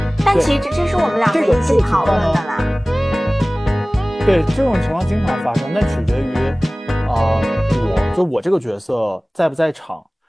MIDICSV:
0, 0, Header, 1, 6, 480
1, 0, Start_track
1, 0, Tempo, 536721
1, 1604, Time_signature, 4, 2, 24, 8
1, 7350, End_track
2, 0, Start_track
2, 0, Title_t, "Harmonica"
2, 0, Program_c, 0, 22
2, 177, Note_on_c, 0, 68, 78
2, 302, Note_on_c, 0, 71, 80
2, 316, Note_off_c, 0, 68, 0
2, 404, Note_off_c, 0, 71, 0
2, 419, Note_on_c, 0, 73, 74
2, 526, Note_off_c, 0, 73, 0
2, 539, Note_on_c, 0, 75, 94
2, 1231, Note_off_c, 0, 75, 0
2, 1261, Note_on_c, 0, 73, 72
2, 1375, Note_on_c, 0, 71, 80
2, 1389, Note_off_c, 0, 73, 0
2, 1615, Note_on_c, 0, 68, 84
2, 1629, Note_off_c, 0, 71, 0
2, 1724, Note_off_c, 0, 68, 0
2, 1728, Note_on_c, 0, 71, 77
2, 1851, Note_on_c, 0, 75, 89
2, 1865, Note_off_c, 0, 71, 0
2, 2080, Note_off_c, 0, 75, 0
2, 2575, Note_on_c, 0, 73, 119
2, 3054, Note_on_c, 0, 71, 91
2, 3068, Note_off_c, 0, 73, 0
2, 3186, Note_on_c, 0, 68, 79
2, 3199, Note_off_c, 0, 71, 0
2, 3523, Note_off_c, 0, 68, 0
2, 3548, Note_on_c, 0, 68, 88
2, 4002, Note_off_c, 0, 68, 0
2, 6431, Note_on_c, 0, 73, 100
2, 6909, Note_on_c, 0, 71, 83
2, 6922, Note_off_c, 0, 73, 0
2, 7027, Note_on_c, 0, 68, 81
2, 7040, Note_off_c, 0, 71, 0
2, 7350, Note_off_c, 0, 68, 0
2, 7350, End_track
3, 0, Start_track
3, 0, Title_t, "Tonewheel organ"
3, 0, Program_c, 1, 16
3, 160, Note_on_c, 1, 56, 66
3, 167, Note_on_c, 1, 59, 57
3, 172, Note_on_c, 1, 63, 66
3, 512, Note_off_c, 1, 56, 0
3, 515, Note_off_c, 1, 59, 0
3, 518, Note_off_c, 1, 63, 0
3, 636, Note_on_c, 1, 56, 68
3, 641, Note_on_c, 1, 59, 62
3, 646, Note_on_c, 1, 63, 72
3, 990, Note_off_c, 1, 56, 0
3, 992, Note_off_c, 1, 59, 0
3, 995, Note_off_c, 1, 63, 0
3, 1123, Note_on_c, 1, 56, 66
3, 1126, Note_on_c, 1, 59, 64
3, 1130, Note_on_c, 1, 63, 74
3, 1473, Note_off_c, 1, 56, 0
3, 1475, Note_off_c, 1, 59, 0
3, 1477, Note_off_c, 1, 63, 0
3, 1608, Note_on_c, 1, 56, 66
3, 1609, Note_on_c, 1, 59, 62
3, 1615, Note_on_c, 1, 63, 70
3, 1956, Note_off_c, 1, 56, 0
3, 1956, Note_off_c, 1, 59, 0
3, 1959, Note_off_c, 1, 63, 0
3, 2081, Note_on_c, 1, 56, 65
3, 2085, Note_on_c, 1, 59, 60
3, 2091, Note_on_c, 1, 63, 72
3, 2432, Note_off_c, 1, 56, 0
3, 2434, Note_off_c, 1, 59, 0
3, 2437, Note_off_c, 1, 63, 0
3, 2553, Note_on_c, 1, 56, 71
3, 2558, Note_on_c, 1, 59, 62
3, 2564, Note_on_c, 1, 63, 78
3, 2908, Note_off_c, 1, 56, 0
3, 2910, Note_off_c, 1, 59, 0
3, 2914, Note_off_c, 1, 63, 0
3, 3035, Note_on_c, 1, 56, 71
3, 3044, Note_on_c, 1, 59, 62
3, 3046, Note_on_c, 1, 63, 78
3, 3389, Note_off_c, 1, 56, 0
3, 3394, Note_off_c, 1, 59, 0
3, 3395, Note_off_c, 1, 63, 0
3, 3520, Note_on_c, 1, 56, 70
3, 3525, Note_on_c, 1, 59, 65
3, 3529, Note_on_c, 1, 63, 79
3, 3872, Note_off_c, 1, 56, 0
3, 3874, Note_off_c, 1, 59, 0
3, 3876, Note_off_c, 1, 63, 0
3, 3991, Note_on_c, 1, 56, 65
3, 4000, Note_on_c, 1, 59, 61
3, 4003, Note_on_c, 1, 63, 72
3, 4348, Note_off_c, 1, 56, 0
3, 4352, Note_off_c, 1, 59, 0
3, 4353, Note_off_c, 1, 63, 0
3, 4475, Note_on_c, 1, 56, 84
3, 4478, Note_on_c, 1, 59, 80
3, 4485, Note_on_c, 1, 63, 93
3, 4830, Note_off_c, 1, 56, 0
3, 4831, Note_off_c, 1, 59, 0
3, 4835, Note_off_c, 1, 63, 0
3, 4957, Note_on_c, 1, 56, 75
3, 4963, Note_on_c, 1, 59, 74
3, 4965, Note_on_c, 1, 61, 88
3, 5311, Note_off_c, 1, 56, 0
3, 5314, Note_off_c, 1, 59, 0
3, 5315, Note_off_c, 1, 61, 0
3, 5440, Note_on_c, 1, 56, 79
3, 5445, Note_on_c, 1, 63, 86
3, 5446, Note_on_c, 1, 59, 74
3, 5792, Note_off_c, 1, 56, 0
3, 5795, Note_off_c, 1, 59, 0
3, 5795, Note_off_c, 1, 63, 0
3, 5915, Note_on_c, 1, 56, 78
3, 5920, Note_on_c, 1, 59, 69
3, 5921, Note_on_c, 1, 63, 79
3, 6270, Note_off_c, 1, 56, 0
3, 6272, Note_off_c, 1, 59, 0
3, 6273, Note_off_c, 1, 63, 0
3, 6393, Note_on_c, 1, 56, 72
3, 6400, Note_on_c, 1, 59, 63
3, 6402, Note_on_c, 1, 63, 79
3, 6749, Note_off_c, 1, 56, 0
3, 6752, Note_off_c, 1, 59, 0
3, 6753, Note_off_c, 1, 63, 0
3, 6874, Note_on_c, 1, 56, 69
3, 6881, Note_on_c, 1, 59, 61
3, 6883, Note_on_c, 1, 63, 68
3, 7229, Note_off_c, 1, 56, 0
3, 7233, Note_off_c, 1, 59, 0
3, 7234, Note_off_c, 1, 63, 0
3, 7350, End_track
4, 0, Start_track
4, 0, Title_t, "Clean electric guitar"
4, 0, Program_c, 2, 27
4, 393, Note_on_c, 2, 44, 76
4, 400, Note_on_c, 2, 51, 76
4, 405, Note_on_c, 2, 59, 80
4, 410, Note_on_c, 2, 63, 82
4, 544, Note_off_c, 2, 44, 0
4, 548, Note_off_c, 2, 51, 0
4, 550, Note_off_c, 2, 59, 0
4, 553, Note_off_c, 2, 63, 0
4, 874, Note_on_c, 2, 44, 72
4, 881, Note_on_c, 2, 51, 72
4, 887, Note_on_c, 2, 59, 76
4, 890, Note_on_c, 2, 63, 83
4, 1025, Note_off_c, 2, 44, 0
4, 1028, Note_off_c, 2, 51, 0
4, 1032, Note_off_c, 2, 59, 0
4, 1033, Note_off_c, 2, 63, 0
4, 1353, Note_on_c, 2, 44, 70
4, 1360, Note_on_c, 2, 51, 68
4, 1364, Note_on_c, 2, 59, 81
4, 1370, Note_on_c, 2, 63, 79
4, 1504, Note_off_c, 2, 44, 0
4, 1508, Note_off_c, 2, 51, 0
4, 1510, Note_off_c, 2, 59, 0
4, 1513, Note_off_c, 2, 63, 0
4, 1837, Note_on_c, 2, 44, 71
4, 1844, Note_on_c, 2, 51, 74
4, 1849, Note_on_c, 2, 59, 72
4, 1852, Note_on_c, 2, 63, 88
4, 1986, Note_off_c, 2, 44, 0
4, 1990, Note_off_c, 2, 51, 0
4, 1992, Note_off_c, 2, 59, 0
4, 1994, Note_off_c, 2, 63, 0
4, 2311, Note_on_c, 2, 44, 77
4, 2317, Note_on_c, 2, 51, 83
4, 2324, Note_on_c, 2, 59, 86
4, 2327, Note_on_c, 2, 63, 91
4, 2463, Note_off_c, 2, 44, 0
4, 2466, Note_off_c, 2, 51, 0
4, 2470, Note_off_c, 2, 59, 0
4, 2471, Note_off_c, 2, 63, 0
4, 2791, Note_on_c, 2, 44, 71
4, 2797, Note_on_c, 2, 51, 70
4, 2802, Note_on_c, 2, 59, 75
4, 2806, Note_on_c, 2, 63, 81
4, 2943, Note_off_c, 2, 44, 0
4, 2946, Note_off_c, 2, 51, 0
4, 2949, Note_off_c, 2, 59, 0
4, 2951, Note_off_c, 2, 63, 0
4, 3274, Note_on_c, 2, 44, 72
4, 3278, Note_on_c, 2, 51, 72
4, 3284, Note_on_c, 2, 59, 73
4, 3287, Note_on_c, 2, 63, 77
4, 3425, Note_off_c, 2, 44, 0
4, 3427, Note_off_c, 2, 51, 0
4, 3430, Note_off_c, 2, 59, 0
4, 3431, Note_off_c, 2, 63, 0
4, 3754, Note_on_c, 2, 44, 71
4, 3762, Note_on_c, 2, 51, 70
4, 3765, Note_on_c, 2, 59, 78
4, 3771, Note_on_c, 2, 63, 78
4, 3905, Note_off_c, 2, 44, 0
4, 3909, Note_off_c, 2, 51, 0
4, 3910, Note_off_c, 2, 59, 0
4, 3913, Note_off_c, 2, 63, 0
4, 4234, Note_on_c, 2, 44, 86
4, 4242, Note_on_c, 2, 51, 84
4, 4247, Note_on_c, 2, 59, 96
4, 4250, Note_on_c, 2, 63, 83
4, 4385, Note_off_c, 2, 44, 0
4, 4389, Note_off_c, 2, 51, 0
4, 4391, Note_off_c, 2, 59, 0
4, 4393, Note_off_c, 2, 63, 0
4, 4716, Note_on_c, 2, 44, 80
4, 4724, Note_on_c, 2, 51, 83
4, 4728, Note_on_c, 2, 59, 98
4, 4732, Note_on_c, 2, 63, 87
4, 4866, Note_off_c, 2, 44, 0
4, 4870, Note_off_c, 2, 51, 0
4, 4872, Note_off_c, 2, 59, 0
4, 4874, Note_off_c, 2, 63, 0
4, 5200, Note_on_c, 2, 44, 83
4, 5205, Note_on_c, 2, 51, 85
4, 5209, Note_on_c, 2, 59, 77
4, 5217, Note_on_c, 2, 63, 94
4, 5348, Note_off_c, 2, 44, 0
4, 5351, Note_off_c, 2, 51, 0
4, 5353, Note_off_c, 2, 59, 0
4, 5356, Note_off_c, 2, 63, 0
4, 5676, Note_on_c, 2, 44, 83
4, 5683, Note_on_c, 2, 51, 82
4, 5689, Note_on_c, 2, 59, 88
4, 5694, Note_on_c, 2, 63, 85
4, 5826, Note_off_c, 2, 44, 0
4, 5830, Note_off_c, 2, 51, 0
4, 5833, Note_off_c, 2, 59, 0
4, 5835, Note_off_c, 2, 63, 0
4, 6157, Note_on_c, 2, 44, 77
4, 6163, Note_on_c, 2, 51, 85
4, 6168, Note_on_c, 2, 59, 87
4, 6172, Note_on_c, 2, 63, 89
4, 6307, Note_off_c, 2, 44, 0
4, 6310, Note_off_c, 2, 51, 0
4, 6312, Note_off_c, 2, 59, 0
4, 6314, Note_off_c, 2, 63, 0
4, 6635, Note_on_c, 2, 44, 70
4, 6641, Note_on_c, 2, 51, 75
4, 6644, Note_on_c, 2, 59, 77
4, 6650, Note_on_c, 2, 63, 77
4, 6786, Note_off_c, 2, 44, 0
4, 6789, Note_off_c, 2, 51, 0
4, 6790, Note_off_c, 2, 59, 0
4, 6794, Note_off_c, 2, 63, 0
4, 7119, Note_on_c, 2, 44, 65
4, 7126, Note_on_c, 2, 51, 75
4, 7130, Note_on_c, 2, 59, 76
4, 7135, Note_on_c, 2, 63, 79
4, 7268, Note_off_c, 2, 44, 0
4, 7271, Note_off_c, 2, 51, 0
4, 7273, Note_off_c, 2, 59, 0
4, 7276, Note_off_c, 2, 63, 0
4, 7350, End_track
5, 0, Start_track
5, 0, Title_t, "Fingered electric bass"
5, 0, Program_c, 3, 33
5, 0, Note_on_c, 3, 32, 79
5, 366, Note_off_c, 3, 32, 0
5, 400, Note_on_c, 3, 32, 81
5, 513, Note_off_c, 3, 32, 0
5, 637, Note_on_c, 3, 29, 85
5, 858, Note_off_c, 3, 29, 0
5, 1363, Note_on_c, 3, 39, 79
5, 1581, Note_off_c, 3, 39, 0
5, 1602, Note_on_c, 3, 32, 96
5, 1714, Note_off_c, 3, 32, 0
5, 1834, Note_on_c, 3, 29, 82
5, 2056, Note_off_c, 3, 29, 0
5, 2312, Note_on_c, 3, 32, 79
5, 2535, Note_off_c, 3, 32, 0
5, 2554, Note_on_c, 3, 29, 92
5, 2776, Note_off_c, 3, 29, 0
5, 2922, Note_on_c, 3, 32, 81
5, 3248, Note_off_c, 3, 32, 0
5, 3282, Note_on_c, 3, 44, 79
5, 3394, Note_off_c, 3, 44, 0
5, 3522, Note_on_c, 3, 32, 97
5, 3634, Note_off_c, 3, 32, 0
5, 3760, Note_on_c, 3, 32, 78
5, 4206, Note_off_c, 3, 32, 0
5, 4237, Note_on_c, 3, 32, 86
5, 4351, Note_off_c, 3, 32, 0
5, 4478, Note_on_c, 3, 29, 85
5, 4698, Note_off_c, 3, 29, 0
5, 5202, Note_on_c, 3, 39, 75
5, 5421, Note_off_c, 3, 39, 0
5, 5441, Note_on_c, 3, 32, 91
5, 5553, Note_off_c, 3, 32, 0
5, 5681, Note_on_c, 3, 29, 80
5, 5900, Note_off_c, 3, 29, 0
5, 6159, Note_on_c, 3, 32, 78
5, 6379, Note_off_c, 3, 32, 0
5, 6401, Note_on_c, 3, 29, 96
5, 6621, Note_off_c, 3, 29, 0
5, 6767, Note_on_c, 3, 32, 82
5, 7091, Note_off_c, 3, 32, 0
5, 7122, Note_on_c, 3, 29, 77
5, 7234, Note_off_c, 3, 29, 0
5, 7350, End_track
6, 0, Start_track
6, 0, Title_t, "Drums"
6, 160, Note_on_c, 9, 42, 75
6, 173, Note_on_c, 9, 38, 99
6, 249, Note_off_c, 9, 42, 0
6, 262, Note_off_c, 9, 38, 0
6, 401, Note_on_c, 9, 42, 62
6, 490, Note_off_c, 9, 42, 0
6, 640, Note_on_c, 9, 42, 80
6, 730, Note_off_c, 9, 42, 0
6, 877, Note_on_c, 9, 42, 61
6, 967, Note_off_c, 9, 42, 0
6, 1117, Note_on_c, 9, 42, 81
6, 1130, Note_on_c, 9, 38, 101
6, 1206, Note_off_c, 9, 42, 0
6, 1220, Note_off_c, 9, 38, 0
6, 1362, Note_on_c, 9, 36, 78
6, 1362, Note_on_c, 9, 42, 61
6, 1451, Note_off_c, 9, 42, 0
6, 1452, Note_off_c, 9, 36, 0
6, 1602, Note_on_c, 9, 42, 78
6, 1603, Note_on_c, 9, 36, 99
6, 1692, Note_off_c, 9, 36, 0
6, 1692, Note_off_c, 9, 42, 0
6, 1841, Note_on_c, 9, 42, 60
6, 1930, Note_off_c, 9, 42, 0
6, 2084, Note_on_c, 9, 42, 75
6, 2097, Note_on_c, 9, 38, 94
6, 2173, Note_off_c, 9, 42, 0
6, 2187, Note_off_c, 9, 38, 0
6, 2320, Note_on_c, 9, 42, 58
6, 2409, Note_off_c, 9, 42, 0
6, 2558, Note_on_c, 9, 42, 78
6, 2647, Note_off_c, 9, 42, 0
6, 2806, Note_on_c, 9, 42, 56
6, 2895, Note_off_c, 9, 42, 0
6, 3040, Note_on_c, 9, 42, 70
6, 3054, Note_on_c, 9, 38, 103
6, 3130, Note_off_c, 9, 42, 0
6, 3143, Note_off_c, 9, 38, 0
6, 3283, Note_on_c, 9, 36, 78
6, 3286, Note_on_c, 9, 42, 57
6, 3372, Note_off_c, 9, 36, 0
6, 3376, Note_off_c, 9, 42, 0
6, 3523, Note_on_c, 9, 36, 104
6, 3526, Note_on_c, 9, 42, 70
6, 3612, Note_off_c, 9, 36, 0
6, 3616, Note_off_c, 9, 42, 0
6, 3760, Note_on_c, 9, 42, 60
6, 3849, Note_off_c, 9, 42, 0
6, 3999, Note_on_c, 9, 42, 73
6, 4013, Note_on_c, 9, 38, 102
6, 4089, Note_off_c, 9, 42, 0
6, 4102, Note_off_c, 9, 38, 0
6, 4240, Note_on_c, 9, 42, 61
6, 4329, Note_off_c, 9, 42, 0
6, 4474, Note_on_c, 9, 42, 82
6, 4564, Note_off_c, 9, 42, 0
6, 4715, Note_on_c, 9, 42, 60
6, 4805, Note_off_c, 9, 42, 0
6, 4960, Note_on_c, 9, 42, 77
6, 4973, Note_on_c, 9, 38, 105
6, 5049, Note_off_c, 9, 42, 0
6, 5062, Note_off_c, 9, 38, 0
6, 5196, Note_on_c, 9, 42, 62
6, 5201, Note_on_c, 9, 36, 83
6, 5285, Note_off_c, 9, 42, 0
6, 5291, Note_off_c, 9, 36, 0
6, 5434, Note_on_c, 9, 42, 79
6, 5441, Note_on_c, 9, 36, 100
6, 5523, Note_off_c, 9, 42, 0
6, 5531, Note_off_c, 9, 36, 0
6, 5682, Note_on_c, 9, 42, 62
6, 5772, Note_off_c, 9, 42, 0
6, 5918, Note_on_c, 9, 42, 79
6, 5931, Note_on_c, 9, 38, 96
6, 6007, Note_off_c, 9, 42, 0
6, 6021, Note_off_c, 9, 38, 0
6, 6161, Note_on_c, 9, 42, 64
6, 6251, Note_off_c, 9, 42, 0
6, 6403, Note_on_c, 9, 42, 79
6, 6493, Note_off_c, 9, 42, 0
6, 6647, Note_on_c, 9, 42, 57
6, 6736, Note_off_c, 9, 42, 0
6, 6886, Note_on_c, 9, 42, 77
6, 6899, Note_on_c, 9, 38, 98
6, 6975, Note_off_c, 9, 42, 0
6, 6989, Note_off_c, 9, 38, 0
6, 7125, Note_on_c, 9, 36, 80
6, 7125, Note_on_c, 9, 42, 59
6, 7215, Note_off_c, 9, 36, 0
6, 7215, Note_off_c, 9, 42, 0
6, 7350, End_track
0, 0, End_of_file